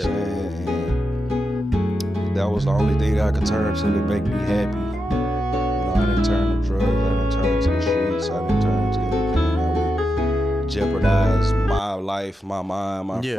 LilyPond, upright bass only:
\new Staff \with { instrumentName = "Upright bass" } { \clef bass \time 4/4 \key e \major \tempo 4 = 142 e,2 b,,2 | fis,2 cis,2 | e,2 b,,2 | b,,2 ais,,2 |
a,,2 e,2 | gis,,2 dis,2 | cis,2 gis,,2 | }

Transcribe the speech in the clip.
I'm saying? And that was the only thing I could turn to to make me happy. You know, I didn't turn to drugs. I didn't turn to the streets. I didn't turn to anything that would jeopardize my life, my mind, my Yeah.